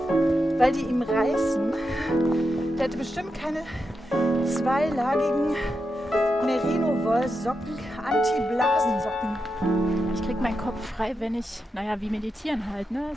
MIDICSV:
0, 0, Header, 1, 2, 480
1, 0, Start_track
1, 0, Tempo, 1006711
1, 48, Time_signature, 4, 2, 24, 8
1, 2449, Tempo, 995025
1, 5211, End_track
2, 0, Start_track
2, 0, Title_t, "Grand piano"
2, 0, Program_c, 0, 0
2, 0, Control_c, 0, 64, 127
2, 0, Note_on_c, 0, 50, 37
2, 0, Note_on_c, 0, 57, 34
2, 0, Note_on_c, 0, 66, 54
2, 0, Note_on_c, 0, 69, 65
2, 0, Note_on_c, 0, 74, 67
2, 0, Note_on_c, 0, 76, 82
2, 43, Note_on_c, 0, 73, 70
2, 47, Note_on_c, 0, 52, 42
2, 50, Note_on_c, 0, 61, 37
2, 52, Note_on_c, 0, 64, 55
2, 54, Note_off_c, 0, 50, 0
2, 54, Control_c, 0, 64, 0
2, 55, Note_off_c, 0, 57, 0
2, 56, Note_off_c, 0, 66, 0
2, 56, Note_off_c, 0, 76, 0
2, 57, Note_off_c, 0, 74, 0
2, 58, Note_off_c, 0, 69, 0
2, 134, Control_c, 0, 64, 127
2, 503, Note_off_c, 0, 64, 0
2, 515, Note_on_c, 0, 69, 60
2, 519, Note_off_c, 0, 61, 0
2, 526, Note_on_c, 0, 61, 45
2, 530, Note_off_c, 0, 73, 0
2, 633, Note_off_c, 0, 61, 0
2, 637, Note_on_c, 0, 73, 68
2, 639, Note_off_c, 0, 69, 0
2, 645, Note_on_c, 0, 64, 46
2, 977, Note_off_c, 0, 52, 0
2, 982, Note_off_c, 0, 64, 0
2, 993, Note_on_c, 0, 71, 55
2, 995, Note_on_c, 0, 52, 40
2, 999, Note_on_c, 0, 56, 37
2, 1001, Note_on_c, 0, 59, 43
2, 1002, Control_c, 0, 64, 0
2, 1002, Note_on_c, 0, 64, 49
2, 1007, Note_off_c, 0, 73, 0
2, 1082, Control_c, 0, 64, 127
2, 1318, Note_off_c, 0, 52, 0
2, 1320, Note_off_c, 0, 56, 0
2, 1321, Note_off_c, 0, 59, 0
2, 1704, Note_off_c, 0, 71, 0
2, 1708, Note_off_c, 0, 64, 0
2, 1961, Note_on_c, 0, 73, 77
2, 1967, Note_on_c, 0, 52, 49
2, 1969, Note_on_c, 0, 56, 42
2, 1972, Note_on_c, 0, 59, 56
2, 1973, Note_on_c, 0, 64, 58
2, 1974, Control_c, 0, 64, 0
2, 2067, Control_c, 0, 64, 127
2, 2432, Note_off_c, 0, 64, 0
2, 2442, Note_on_c, 0, 74, 78
2, 2452, Note_on_c, 0, 68, 54
2, 2460, Note_off_c, 0, 73, 0
2, 2912, Note_off_c, 0, 68, 0
2, 2923, Note_on_c, 0, 76, 89
2, 2934, Note_on_c, 0, 68, 64
2, 2941, Note_off_c, 0, 74, 0
2, 3163, Note_off_c, 0, 52, 0
2, 3164, Note_off_c, 0, 56, 0
2, 3167, Note_off_c, 0, 59, 0
2, 3171, Note_on_c, 0, 52, 47
2, 3172, Note_on_c, 0, 56, 42
2, 3174, Note_on_c, 0, 59, 48
2, 3392, Note_off_c, 0, 52, 0
2, 3392, Note_off_c, 0, 56, 0
2, 3393, Note_off_c, 0, 59, 0
2, 3873, Note_off_c, 0, 68, 0
2, 3884, Note_on_c, 0, 78, 101
2, 3896, Note_on_c, 0, 69, 68
2, 3897, Control_c, 0, 64, 0
2, 3916, Note_off_c, 0, 76, 0
2, 3968, Control_c, 0, 64, 127
2, 4116, Note_off_c, 0, 69, 0
2, 4126, Note_on_c, 0, 81, 102
2, 4135, Note_off_c, 0, 78, 0
2, 4137, Note_on_c, 0, 73, 69
2, 4610, Note_on_c, 0, 54, 52
2, 4614, Note_on_c, 0, 57, 47
2, 4618, Note_on_c, 0, 64, 56
2, 4929, Note_off_c, 0, 54, 0
2, 4931, Note_off_c, 0, 57, 0
2, 4933, Note_off_c, 0, 64, 0
2, 5211, Note_off_c, 0, 73, 0
2, 5211, Note_off_c, 0, 81, 0
2, 5211, End_track
0, 0, End_of_file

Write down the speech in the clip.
Weil die ihm reißen? Der hatte bestimmt keine zweilagigen Merino-Wollsocken, Anti-Blasensocken. Ich krieg meinen Kopf frei, wenn ich, naja, wie meditieren halt, ne?